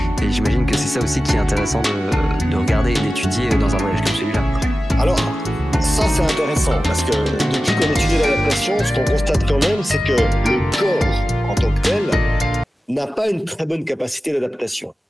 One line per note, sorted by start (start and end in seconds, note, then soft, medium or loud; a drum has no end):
0.00 0.11 E2 medium
0.00 0.73 D3 medium
0.00 0.73 A3 medium
0.00 0.73 C#4 medium
0.00 0.16 D4 medium
0.00 0.74 F#4 medium
0.00 3.47 F#4 medium
0.00 5.69 C#5 medium
0.00 3.47 F#5 medium
0.18 0.46 B3 medium
0.18 kick medium
0.18 closed hi-hat medium
0.45 0.67 D2 medium
0.45 0.98 C#4 medium
0.45 kick medium
0.45 closed hi-hat medium
0.73 0.95 D3 medium
0.73 0.84 D3 medium
0.73 0.95 A3 medium
0.73 0.95 C#4 medium
0.73 0.95 F#4 medium
0.73 snare loud
0.73 closed hi-hat medium
1.00 1.11 D2 medium
1.00 1.23 D3 medium
1.00 1.23 A3 medium
1.00 1.23 C#4 medium
1.00 1.23 F#4 medium
1.00 closed hi-hat medium
1.15 1.25 C#2 loud
1.28 1.60 D2 loud
1.28 2.16 D3 medium
1.28 2.16 A3 medium
1.28 2.16 C#4 medium
1.28 1.37 D4 loud
1.28 2.17 F#4 medium
1.28 kick loud
1.28 closed hi-hat medium
1.57 1.65 E4 loud
1.57 closed hi-hat medium
1.71 1.81 C#2 medium
1.84 1.93 F#4 loud
1.84 snare loud
1.84 closed hi-hat medium
2.12 2.33 D2 medium
2.12 2.41 D4 medium
2.12 kick medium
2.12 closed hi-hat medium
2.40 2.61 E2 medium
2.40 2.67 B3 medium
2.40 closed hi-hat medium
2.68 2.89 D2 medium
2.68 3.20 C#4 medium
2.68 kick medium
2.68 closed hi-hat medium
2.95 3.17 D3 medium
2.95 3.06 D3 loud
2.95 3.17 A3 medium
2.95 3.18 C#4 medium
2.95 3.18 F#4 medium
2.95 snare loud
2.95 closed hi-hat medium
3.23 3.34 F#2 medium
3.23 3.45 D3 medium
3.23 3.45 A3 medium
3.23 3.45 C#4 medium
3.23 3.46 F#4 medium
3.23 closed hi-hat medium
3.37 3.48 G#1 medium
3.51 3.72 A1 loud
3.51 4.38 E3 medium
3.51 4.39 A3 medium
3.51 4.39 C#4 medium
3.51 3.73 C#4 loud
3.51 5.71 G#4 medium
3.51 4.39 G#4 medium
3.51 5.71 E5 medium
3.51 kick loud
3.51 closed hi-hat medium
3.73 3.79 E4 medium
3.79 4.08 D4 medium
3.79 closed hi-hat medium
3.93 4.13 A1 medium
4.06 4.36 E4 loud
4.06 snare loud
4.06 clap loud
4.06 closed hi-hat medium
4.06 tambourine medium
4.34 4.55 B1 medium
4.34 4.63 C#4 medium
4.34 kick medium
4.34 closed hi-hat medium
4.62 4.71 B3 medium
4.62 kick medium
4.62 closed hi-hat medium
4.90 5.11 A1 medium
4.90 5.42 C#4 medium
4.90 kick medium
4.90 closed hi-hat medium
5.17 5.28 A2 loud
5.17 5.39 E3 medium
5.17 5.39 A3 medium
5.17 5.40 C#4 medium
5.17 5.40 G#4 medium
5.17 snare loud
5.17 clap medium
5.17 closed hi-hat loud
5.17 tambourine medium
5.45 5.56 A1 medium
5.45 5.67 E3 medium
5.45 5.67 A3 medium
5.45 5.67 C#4 medium
5.45 5.68 F#4 medium
5.45 closed hi-hat medium
5.59 5.70 C#2 medium
5.73 6.04 D2 loud
5.73 6.60 D3 medium
5.73 6.61 A3 medium
5.73 6.61 C4 medium
5.73 6.00 D4 medium
5.73 7.93 F#4 medium
5.73 6.61 F#4 medium
5.73 7.93 C5 medium
5.73 7.93 D5 medium
5.73 kick loud
5.73 closed hi-hat medium
6.01 6.27 D#4 medium
6.01 kick medium
6.01 closed hi-hat medium
6.15 6.25 C#2 medium
6.15 closed hi-hat medium
6.29 6.72 F#4 loud
6.29 snare loud
6.29 clap medium
6.29 closed hi-hat medium
6.29 tambourine medium
6.56 6.77 D2 medium
6.56 kick loud
6.56 closed hi-hat medium
6.71 6.76 A4 loud
6.84 7.05 E2 loud
6.84 7.37 D4 medium
6.84 snare medium
6.84 closed hi-hat medium
6.98 snare medium
7.12 7.33 D2 medium
7.12 snare medium
7.12 closed hi-hat medium
7.26 snare medium
7.39 7.61 D3 medium
7.39 7.50 D3 loud
7.39 7.62 A3 medium
7.39 7.62 C4 medium
7.39 7.62 F#4 medium
7.39 snare medium
7.39 clap medium
7.39 closed hi-hat medium
7.54 snare medium
7.67 7.78 A2 medium
7.67 7.89 D3 medium
7.67 7.89 A3 medium
7.67 7.90 C4 medium
7.67 7.90 F#4 medium
7.67 7.96 D#5 medium
7.67 snare loud
7.67 closed hi-hat medium
7.81 7.92 F#1 loud
7.81 snare loud
7.81 closed hi-hat medium
7.95 8.16 G1 loud
7.95 12.64 D3 medium
7.95 12.64 F3 medium
7.95 12.08 G3 medium
7.95 8.17 A#3 medium
7.95 12.64 A#3 medium
7.95 8.17 D4 medium
7.95 12.64 F4 medium
7.95 8.17 F4 medium
7.95 8.17 G4 medium
7.95 8.18 D5 medium
7.95 8.25 F5 loud
7.95 kick loud
7.95 closed hi-hat medium
7.95 crash loud
8.10 closed hi-hat medium
8.23 9.10 A#3 medium
8.23 9.11 D4 medium
8.23 9.11 F4 medium
8.23 9.11 G4 medium
8.23 9.11 D5 medium
8.23 8.52 G5 loud
8.23 closed hi-hat medium
8.37 8.58 G1 loud
8.51 8.80 F5 loud
8.51 snare loud
8.51 clap loud
8.51 closed hi-hat medium
8.51 tambourine medium
8.79 9.00 A#1 medium
8.79 9.31 D5 medium
8.79 closed hi-hat medium
9.07 kick medium
9.07 closed hi-hat medium
9.34 9.55 G1 loud
9.34 kick medium
9.34 closed hi-hat medium
9.62 9.73 G2 medium
9.62 snare loud
9.62 clap loud
9.62 closed hi-hat loud
9.62 tambourine medium
9.90 10.00 G1 medium
9.90 10.16 D#5 medium
9.90 closed hi-hat medium
10.04 10.14 F#1 loud
10.17 10.49 G1 loud
10.17 10.39 A#3 medium
10.17 10.39 D4 medium
10.17 10.40 F4 medium
10.17 10.40 G4 medium
10.17 10.40 D5 medium
10.17 10.47 F5 loud
10.17 kick loud
10.17 closed hi-hat loud
10.32 closed hi-hat medium
10.45 11.33 A#3 medium
10.45 11.33 D4 medium
10.45 11.33 F4 medium
10.45 11.33 G4 medium
10.45 11.33 A4 medium
10.45 10.54 G5 loud
10.45 closed hi-hat medium
10.60 10.70 F1 loud
10.73 11.01 D5 medium
10.73 snare loud
10.73 clap medium
10.73 closed hi-hat medium
10.73 tambourine medium
11.01 11.22 G1 medium
11.01 11.53 F5 medium
11.01 kick loud
11.01 closed hi-hat medium
11.29 11.50 A#1 medium
11.29 closed hi-hat medium
11.57 11.78 G1 medium
11.57 kick loud
11.57 closed hi-hat medium
11.84 11.95 G2 medium
11.84 snare loud
11.84 clap medium
11.84 closed hi-hat medium
11.84 tambourine medium
12.12 12.23 A#1 medium
12.12 12.56 A#3 medium
12.12 12.57 D4 medium
12.12 12.57 F4 medium
12.12 12.64 A4 medium
12.12 12.57 A4 medium
12.12 12.57 D5 medium
12.12 12.39 D#5 medium
12.12 kick loud
12.12 closed hi-hat medium
12.26 12.37 A1 loud
12.40 12.61 A#1 loud
12.40 12.64 F5 loud
12.40 closed hi-hat loud
12.54 closed hi-hat medium